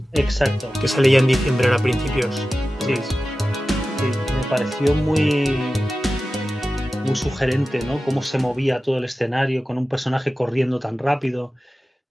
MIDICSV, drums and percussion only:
0, 0, Header, 1, 2, 480
1, 0, Start_track
1, 0, Key_signature, 5, "minor"
1, 0, Tempo, 588235
1, 133, Time_signature, 4, 2, 24, 8
1, 9532, End_track
2, 0, Start_track
2, 0, Title_t, "Drums"
2, 132, Note_on_c, 9, 36, 116
2, 132, Note_on_c, 9, 42, 80
2, 214, Note_off_c, 9, 36, 0
2, 214, Note_off_c, 9, 42, 0
2, 373, Note_on_c, 9, 42, 81
2, 454, Note_off_c, 9, 42, 0
2, 492, Note_on_c, 9, 42, 53
2, 574, Note_off_c, 9, 42, 0
2, 613, Note_on_c, 9, 42, 80
2, 695, Note_off_c, 9, 42, 0
2, 853, Note_on_c, 9, 42, 82
2, 934, Note_off_c, 9, 42, 0
2, 972, Note_on_c, 9, 42, 54
2, 1054, Note_off_c, 9, 42, 0
2, 1092, Note_on_c, 9, 38, 119
2, 1092, Note_on_c, 9, 42, 82
2, 1174, Note_off_c, 9, 38, 0
2, 1174, Note_off_c, 9, 42, 0
2, 1212, Note_on_c, 9, 42, 37
2, 1294, Note_off_c, 9, 42, 0
2, 1332, Note_on_c, 9, 42, 81
2, 1414, Note_off_c, 9, 42, 0
2, 1453, Note_on_c, 9, 42, 52
2, 1535, Note_off_c, 9, 42, 0
2, 1573, Note_on_c, 9, 42, 78
2, 1655, Note_off_c, 9, 42, 0
2, 1693, Note_on_c, 9, 42, 37
2, 1774, Note_off_c, 9, 42, 0
2, 1813, Note_on_c, 9, 42, 80
2, 1894, Note_off_c, 9, 42, 0
2, 1932, Note_on_c, 9, 42, 53
2, 2014, Note_off_c, 9, 42, 0
2, 2052, Note_on_c, 9, 42, 80
2, 2053, Note_on_c, 9, 36, 123
2, 2134, Note_off_c, 9, 36, 0
2, 2134, Note_off_c, 9, 42, 0
2, 2293, Note_on_c, 9, 42, 82
2, 2374, Note_off_c, 9, 42, 0
2, 2413, Note_on_c, 9, 42, 54
2, 2495, Note_off_c, 9, 42, 0
2, 2533, Note_on_c, 9, 36, 103
2, 2533, Note_on_c, 9, 42, 82
2, 2614, Note_off_c, 9, 36, 0
2, 2614, Note_off_c, 9, 42, 0
2, 2772, Note_on_c, 9, 42, 82
2, 2853, Note_off_c, 9, 42, 0
2, 2893, Note_on_c, 9, 42, 53
2, 2974, Note_off_c, 9, 42, 0
2, 3013, Note_on_c, 9, 38, 123
2, 3013, Note_on_c, 9, 42, 83
2, 3095, Note_off_c, 9, 38, 0
2, 3095, Note_off_c, 9, 42, 0
2, 3133, Note_on_c, 9, 42, 37
2, 3214, Note_off_c, 9, 42, 0
2, 3252, Note_on_c, 9, 42, 82
2, 3334, Note_off_c, 9, 42, 0
2, 3373, Note_on_c, 9, 42, 53
2, 3455, Note_off_c, 9, 42, 0
2, 3493, Note_on_c, 9, 42, 82
2, 3575, Note_off_c, 9, 42, 0
2, 3613, Note_on_c, 9, 42, 38
2, 3694, Note_off_c, 9, 42, 0
2, 3732, Note_on_c, 9, 42, 82
2, 3814, Note_off_c, 9, 42, 0
2, 3853, Note_on_c, 9, 42, 54
2, 3934, Note_off_c, 9, 42, 0
2, 3972, Note_on_c, 9, 36, 125
2, 3973, Note_on_c, 9, 42, 79
2, 4054, Note_off_c, 9, 36, 0
2, 4054, Note_off_c, 9, 42, 0
2, 4213, Note_on_c, 9, 42, 83
2, 4295, Note_off_c, 9, 42, 0
2, 4333, Note_on_c, 9, 42, 52
2, 4415, Note_off_c, 9, 42, 0
2, 4454, Note_on_c, 9, 42, 80
2, 4535, Note_off_c, 9, 42, 0
2, 4693, Note_on_c, 9, 42, 78
2, 4775, Note_off_c, 9, 42, 0
2, 4813, Note_on_c, 9, 42, 51
2, 4895, Note_off_c, 9, 42, 0
2, 4933, Note_on_c, 9, 38, 124
2, 4933, Note_on_c, 9, 42, 80
2, 5015, Note_off_c, 9, 38, 0
2, 5015, Note_off_c, 9, 42, 0
2, 5053, Note_on_c, 9, 42, 36
2, 5135, Note_off_c, 9, 42, 0
2, 5173, Note_on_c, 9, 42, 82
2, 5255, Note_off_c, 9, 42, 0
2, 5294, Note_on_c, 9, 42, 52
2, 5376, Note_off_c, 9, 42, 0
2, 5412, Note_on_c, 9, 42, 80
2, 5494, Note_off_c, 9, 42, 0
2, 5533, Note_on_c, 9, 42, 37
2, 5615, Note_off_c, 9, 42, 0
2, 5653, Note_on_c, 9, 42, 79
2, 5735, Note_off_c, 9, 42, 0
2, 5774, Note_on_c, 9, 42, 53
2, 5856, Note_off_c, 9, 42, 0
2, 5893, Note_on_c, 9, 36, 123
2, 5893, Note_on_c, 9, 42, 76
2, 5974, Note_off_c, 9, 36, 0
2, 5975, Note_off_c, 9, 42, 0
2, 6133, Note_on_c, 9, 42, 77
2, 6215, Note_off_c, 9, 42, 0
2, 6253, Note_on_c, 9, 42, 52
2, 6334, Note_off_c, 9, 42, 0
2, 6373, Note_on_c, 9, 42, 76
2, 6455, Note_off_c, 9, 42, 0
2, 6613, Note_on_c, 9, 42, 76
2, 6695, Note_off_c, 9, 42, 0
2, 6733, Note_on_c, 9, 42, 50
2, 6815, Note_off_c, 9, 42, 0
2, 6853, Note_on_c, 9, 38, 119
2, 6853, Note_on_c, 9, 42, 78
2, 6935, Note_off_c, 9, 38, 0
2, 6935, Note_off_c, 9, 42, 0
2, 6974, Note_on_c, 9, 42, 36
2, 7055, Note_off_c, 9, 42, 0
2, 7094, Note_on_c, 9, 42, 81
2, 7175, Note_off_c, 9, 42, 0
2, 7214, Note_on_c, 9, 42, 50
2, 7295, Note_off_c, 9, 42, 0
2, 7333, Note_on_c, 9, 42, 74
2, 7415, Note_off_c, 9, 42, 0
2, 7452, Note_on_c, 9, 42, 36
2, 7534, Note_off_c, 9, 42, 0
2, 7573, Note_on_c, 9, 42, 75
2, 7655, Note_off_c, 9, 42, 0
2, 7694, Note_on_c, 9, 42, 54
2, 7776, Note_off_c, 9, 42, 0
2, 9532, End_track
0, 0, End_of_file